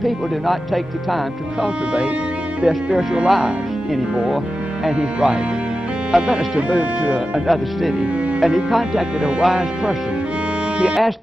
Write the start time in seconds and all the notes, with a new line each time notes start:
Already playing: F2 C3 F3 G#3 C4 D#4 G#4 A#4 C5
0.13 C4
0.18 C4
0.30 D#3 G#3
0.43 C5
0.51 F3
0.69 C3 D#3 A#4
0.89 F3
0.94 C5
1.07 G#3
1.19 D#4
1.28 C4
1.43 A#1 D#4
1.63 C#4
1.82 C4
2.00 C#4
2.19 F2
2.38 F4
2.57 C#4 A#4
2.75 F4
2.93 C#2 F3 A#3
3.11 C#4
3.30 G3 C4
3.47 C#4
3.66 G#2 G#3
3.85 F4
4.03 F3 G#4
4.22 F4
4.40 D#2 D#3 G3
4.59 A#3
4.78 G#3 A#3
4.96 A#3
5.14 A#2 F3
5.33 D#4
5.51 G3 G4
5.70 D#4
5.88 F2 G#3 C4
6.05 G#3
6.25 G3
6.44 G#3
6.61 C3 A#3 F4
6.82 D#4
7.00 G#3 C5
7.19 D#4
7.36 E2 G3
7.55 G3
7.73 F3 C#4
7.92 G3
8.10 E3
8.28 G4
8.45 F3 C5
8.64 G4
8.82 E2 G3 C4
9.01 G3
9.19 E3 F3
9.38 G3
9.56 E3 G3
9.74 G4
9.93 C5
10.10 C#4 G4
10.28 F2 G#3 D#4
10.48 G#3
10.64 G3
10.84 G#3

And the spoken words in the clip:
people do not take the time to cultivate their spiritual lives anymore, and he's right. A minister moved to a, another city, and he contacted a wise person. He asked